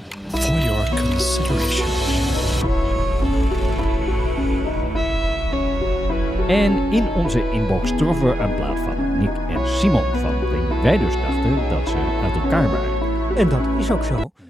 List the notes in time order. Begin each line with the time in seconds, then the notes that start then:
0.32 B1 B3 E4 E5
0.80 C#5
0.92 B3 C#5
0.99 F#4
1.20 F#4
1.37 E5
1.50 E4 B4
1.78 F#4 A4
2.07 C#4
2.35 D#4 B4
2.64 A1 A3 E4 C#5
3.07 E4
3.22 C#4 A4
3.37 B4
3.51 F#4
3.79 E4
4.08 F#4
4.37 C#4
4.66 D#4
4.95 F#1 F#3 E4 E5
5.52 C#4 C#5
5.80 F#4 G#5
6.00 A4
6.10 E4 B4
6.31 B4
6.39 F#4 A4
6.67 C#4
6.96 D#4 A4
7.25 E1 E3 E4 B4
7.77 B3
7.82 B3 G#4
8.04 F#4
8.11 E4
8.40 D#4
8.69 E4
8.98 C#4
9.27 D#4
9.56 B1 E4 C#5
10.13 B3 B4
10.41 F#4 C#5
10.61 E5
10.71 E4 A4
11.00 F#4
11.28 C#4
11.57 D#4 G#4
11.87 A1 A3 E4 A4
12.43 C#4 C#5
12.48 E4
12.73 F#4
12.91 B4
13.01 E4
13.31 F#4
13.59 C#4
13.89 D#4
14.17 F#1 F#3 E4 E5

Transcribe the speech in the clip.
For your consideration. En in onze inbox troffen we een plaat van Nick en Simon, van wie wij dus dachten dat ze uit elkaar waren. En dat is ook zo,